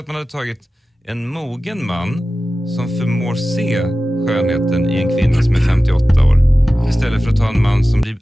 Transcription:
0.56 ambient pad A#2
0.67 ambient pad F3 C#4
0.92 ambient pad G#4
1.68 ambient pad C5
5.22 upright bass A#1
5.33 ambient pad A#3
6.09 upright bass F1
6.68 upright bass A#1
7.26 upright bass G#1
7.55 upright bass A#1

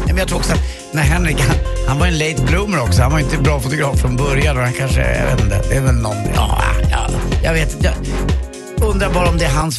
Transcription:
Already playing: string section G#5
0.07 wobble bass F1, ambient pad C4 F4 G#4, string section F4, kick, closed hi-hat, shaker
0.17 string section C5, closed hi-hat, shaker
0.31 open hi-hat
0.44 closed hi-hat, shaker
0.54 string section F5, kick, snare, closed hi-hat, shaker
0.69 closed hi-hat, shaker
0.79 open hi-hat
0.93 closed hi-hat, shaker
1.03 wobble bass F1, kick, closed hi-hat, shaker
1.17 fm bass G#1, open hi-hat, shaker
1.28 wobble bass F1, open hi-hat
1.41 synth pluck C5, closed hi-hat, shaker
1.51 fm bass F1, kick, snare, closed hi-hat, shaker
1.65 synth pluck C5, closed hi-hat, shaker
1.76 synth pluck C5, open hi-hat
1.90 closed hi-hat, shaker
2.00 synth pluck A#4, kick, closed hi-hat, shaker
2.14 closed hi-hat, shaker
2.24 open hi-hat
2.38 wobble bass F1, closed hi-hat, shaker
2.48 kick, snare, closed hi-hat, shaker
2.62 closed hi-hat, shaker
2.73 open hi-hat
2.86 fm bass F2, closed hi-hat, shaker
2.97 kick, closed hi-hat, shaker
3.10 fm bass G#1, synth pluck C5, closed hi-hat, shaker
3.21 wobble bass F1, synth pluck C5, open hi-hat
3.35 closed hi-hat, shaker
3.45 kick, snare, closed hi-hat, shaker
3.59 closed hi-hat, shaker
3.69 open hi-hat
3.82 string section D#5, open hi-hat, shaker
3.94 wobble bass F1, kick, closed hi-hat, shaker
4.07 closed hi-hat, shaker
4.18 open hi-hat
4.31 closed hi-hat, shaker
4.41 kick, snare, closed hi-hat, shaker
4.56 closed hi-hat, shaker
4.66 open hi-hat
4.79 closed hi-hat, shaker
4.90 wobble bass F1, kick, closed hi-hat, shaker
5.04 fm bass G#1, open hi-hat, shaker
5.15 wobble bass F1, open hi-hat
5.28 synth pluck C5, closed hi-hat, shaker
5.38 fm bass F1, kick, snare, closed hi-hat, shaker
5.52 synth pluck C5, closed hi-hat, shaker
5.63 synth pluck C5, open hi-hat
5.76 closed hi-hat, shaker
5.87 kick, closed hi-hat, shaker
6.00 closed hi-hat, shaker
6.11 synth pluck F5, open hi-hat
6.25 wobble bass F1, closed hi-hat, shaker
6.35 kick, snare, closed hi-hat, shaker
6.49 fm bass G#1, closed hi-hat, shaker
6.60 synth pluck C5, open hi-hat
6.73 synth pluck C5, closed hi-hat, shaker
6.84 fm bass F#1, kick, closed hi-hat, shaker
6.98 closed hi-hat, shaker
7.08 wobble bass F1, open hi-hat
7.21 closed hi-hat, shaker
7.32 fm bass F#1, kick, snare, closed hi-hat, shaker
7.46 closed hi-hat, shaker
7.57 open hi-hat
7.70 open hi-hat, shaker
7.80 wobble bass F#1, ambient pad C#4 F#4, string section F#4, kick, closed hi-hat, shaker
7.94 string section C#5, closed hi-hat, shaker
8.05 open hi-hat
8.18 closed hi-hat, shaker
8.29 kick, snare, closed hi-hat, shaker
8.36 string section G#5
8.43 closed hi-hat, shaker
8.53 open hi-hat
8.67 closed hi-hat, shaker
8.78 wobble bass F#1, kick, closed hi-hat, shaker
8.91 fm bass G#1, open hi-hat, shaker
9.02 wobble bass F#1, open hi-hat
9.15 synth pluck C5, closed hi-hat, shaker
9.25 fm bass F#1, kick, snare, closed hi-hat, shaker
9.39 synth pluck C5, closed hi-hat, shaker
9.50 synth pluck C5, open hi-hat

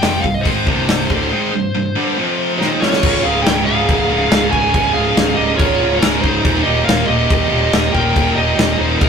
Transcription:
Already playing: lead electric guitar G5
0.00 fingered electric bass F1, distorted electric guitar F2 C3 F3, snare, open hi-hat
0.20 fingered electric bass C1, distorted electric guitar C2 G2, lead electric guitar F5, kick
0.34 lead electric guitar D#5
0.41 distorted electric guitar G#2 D#3 G#3, lead electric guitar C5
0.45 fingered electric bass G#1, kick, open hi-hat
0.66 fingered electric bass C1, distorted electric guitar C2 G2 C3, kick
0.88 snare, open hi-hat
1.09 fingered electric bass D1, distorted electric guitar D2 A2 D3, kick
1.30 distorted electric guitar G#2 D#3 G#3
1.52 distorted electric guitar C2 G2
1.75 distorted electric guitar C2 G2
1.96 distorted electric guitar G2 D3 G3
2.17 distorted electric guitar F2 C3 F3
2.58 distorted electric guitar D#2 A#2 D#3, lead electric guitar D#4 C5, snare
2.81 distorted electric guitar F2 C3 F3, lead electric guitar F4 C#5, snare
2.93 snare
3.03 fingered electric bass C#1, distorted electric guitar C#2 G#2 C#3, kick, crash
3.11 distorted electric guitar C#2 G#2
3.19 distorted electric guitar C#2 G#2
3.23 fingered electric bass C#1, distorted electric guitar C#2 G#2, lead electric guitar G#4 F5
3.35 distorted electric guitar C#2 G#2
3.42 distorted electric guitar C#2 G#2, lead electric guitar C#5 G5
3.46 fingered electric bass C#1, snare, crash
3.50 distorted electric guitar C#2 G#2
3.56 distorted electric guitar C#2 G#2
3.65 fingered electric bass C#1, distorted electric guitar C#2 G#2, lead electric guitar G#4 F5
3.72 distorted electric guitar C#2 G#2
3.81 distorted electric guitar C#2 G#2
3.87 fingered electric bass C#1, distorted electric guitar C#2 G#2, kick, crash
3.95 distorted electric guitar C#2 G#2
4.03 distorted electric guitar C#2 G#2
4.08 fingered electric bass C#1, distorted electric guitar C#2 G#2 C#3
4.18 distorted electric guitar C#2 G#2
4.26 distorted electric guitar C#2 G#2
4.30 fingered electric bass C#1, distorted electric guitar C#2 G#2 C#3, snare, crash
4.41 distorted electric guitar C#2 G#2
4.48 distorted electric guitar C#2 G#2, lead electric guitar C#5 G#5
4.53 fingered electric bass C#1, distorted electric guitar C#2, kick
4.57 distorted electric guitar G#2
4.64 distorted electric guitar C#2 G#2
4.73 fingered electric bass C#1, distorted electric guitar C#2 G#2 C#3, kick, crash
4.81 distorted electric guitar C#2 G#2
4.89 distorted electric guitar C#2 G#2
4.93 fingered electric bass C#1, distorted electric guitar C#2 G#2, lead electric guitar G#4 F5
5.04 distorted electric guitar C#2 G#2
5.11 distorted electric guitar C#2 G#2
5.15 fingered electric bass C#1, snare, crash
5.20 distorted electric guitar C#2 G#2
5.27 distorted electric guitar C#2 G#2
5.35 fingered electric bass C#1, distorted electric guitar C#2 G#2, lead electric guitar G4 D#5
5.43 distorted electric guitar C#2 G#2
5.50 distorted electric guitar C#2 G#2
5.56 fingered electric bass C#1, distorted electric guitar C#2 G#2, lead electric guitar F4 C#5, kick, crash
5.66 distorted electric guitar C#2 G#2
5.74 distorted electric guitar C#2 G#2
5.79 fingered electric bass C#1, distorted electric guitar C#2 G#2 C#3
5.90 distorted electric guitar C#2 G#2
5.97 distorted electric guitar C#2 G#2, lead electric guitar C#4 A#4
6.02 fingered electric bass C#1, distorted electric guitar C#2 G#2 C#3, snare, crash
6.13 distorted electric guitar C#2 G#2
6.20 fingered electric bass C#1, distorted electric guitar C#2 G#2, lead electric guitar D#4 C5, kick
6.29 distorted electric guitar C#2 G#2
6.36 distorted electric guitar C#2 G#2
6.45 fingered electric bass D#1, distorted electric guitar D#2 A#2 D#3, kick, crash
6.52 distorted electric guitar D#2 A#2
6.60 distorted electric guitar D#2 A#2, lead electric guitar G4 D#5
6.66 fingered electric bass D#1, distorted electric guitar D#2 A#2
6.76 distorted electric guitar D#2 A#2
6.83 distorted electric guitar D#2 A#2, lead electric guitar A#4 F5
6.87 fingered electric bass D#1, snare, crash
6.92 distorted electric guitar D#2 A#2
6.99 distorted electric guitar D#2 A#2
7.06 fingered electric bass D#1, distorted electric guitar D#2 A#2, lead electric guitar G4 D#5
7.14 distorted electric guitar D#2 A#2
7.22 distorted electric guitar D#2 A#2
7.30 fingered electric bass D#1, distorted electric guitar D#2 A#2, kick, crash
7.37 distorted electric guitar D#2 A#2
7.45 distorted electric guitar D#2 A#2
7.49 fingered electric bass D#1, distorted electric guitar D#2 D#3
7.54 distorted electric guitar A#2
7.60 distorted electric guitar D#2 A#2
7.69 distorted electric guitar D#2 A#2
7.73 fingered electric bass D#1, distorted electric guitar D#2 D#3, snare, crash
7.77 distorted electric guitar A#2
7.84 distorted electric guitar D#2 A#2
7.91 fingered electric bass D#1, distorted electric guitar D#2 A#2, lead electric guitar A#4 G5, kick
8.00 distorted electric guitar D#2 A#2
8.07 distorted electric guitar D#2 A#2
8.16 fingered electric bass D#1, distorted electric guitar D#2 A#2 D#3, kick, crash
8.24 distorted electric guitar D#2 A#2
8.32 fingered electric bass D#1, distorted electric guitar D#2 A#2, lead electric guitar G4 D#5
8.40 distorted electric guitar D#2 A#2
8.47 distorted electric guitar D#2 A#2
8.55 fingered electric bass D#1, distorted electric guitar D#2 A#2, crash
8.59 snare
8.63 distorted electric guitar D#2 A#2
8.70 distorted electric guitar D#2 A#2
8.78 fingered electric bass D#1, distorted electric guitar D#2 A#2, lead electric guitar D#4 C5
8.85 distorted electric guitar D#2 A#2
8.94 distorted electric guitar D#2 A#2
8.99 fingered electric bass D#1, distorted electric guitar A#2, lead electric guitar D#4 A#4, kick, crash
9.03 distorted electric guitar D#2

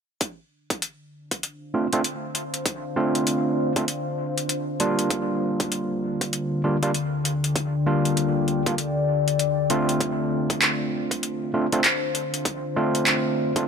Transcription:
0.21 ambient pad D4, kick, closed hi-hat
0.70 kick, closed hi-hat
0.82 closed hi-hat
0.99 ambient pad C5
1.09 ambient pad F5
1.31 kick, closed hi-hat
1.43 closed hi-hat
1.74 tine electric piano A3 C4 D4 F4
1.93 tine electric piano A3 C4 D4 F4, closed hi-hat
2.04 closed hi-hat
2.35 closed hi-hat
2.54 closed hi-hat
2.66 kick, closed hi-hat
2.96 tine electric piano A3 C4 D4 F4
3.15 closed hi-hat
3.27 closed hi-hat
3.76 tine electric piano A3 C4 D4 F4, kick, closed hi-hat
3.88 closed hi-hat
4.38 closed hi-hat
4.49 closed hi-hat
4.80 tine electric piano G3 A#3 D4 F4, closed hi-hat
4.99 closed hi-hat
5.10 ambient pad D3, kick, closed hi-hat
5.60 ambient pad G5, kick, closed hi-hat
5.72 closed hi-hat
6.11 ambient pad D5
6.21 kick, closed hi-hat
6.33 closed hi-hat
6.64 tine electric piano G3 A#3 D4 F4
6.83 tine electric piano G3 A#3 D4 F4, closed hi-hat
6.94 closed hi-hat
7.25 closed hi-hat
7.44 closed hi-hat
7.56 kick, closed hi-hat
7.87 tine electric piano G3 A#3 D4 F4
8.05 closed hi-hat
8.17 closed hi-hat
8.48 closed hi-hat
8.66 tine electric piano G3 A#3 D4 F4, kick, closed hi-hat
8.78 closed hi-hat
9.28 closed hi-hat
9.39 closed hi-hat
9.70 tine electric piano A3 C4 D4 F4, closed hi-hat
9.89 closed hi-hat
10.00 ambient pad D4, kick, closed hi-hat
10.24 ambient pad C5
10.46 ambient pad F5, kick, closed hi-hat
10.62 clap, closed hi-hat
11.11 kick, closed hi-hat
11.23 closed hi-hat
11.54 tine electric piano A3 C4 D4 F4
11.72 tine electric piano A3 C4 D4 F4, closed hi-hat
11.84 clap, closed hi-hat
12.15 closed hi-hat
12.34 closed hi-hat
12.45 kick, closed hi-hat
12.76 tine electric piano A3 C4 D4 F4
12.95 closed hi-hat
13.07 clap, closed hi-hat
13.56 tine electric piano A3 C4 D4 F4, kick, closed hi-hat

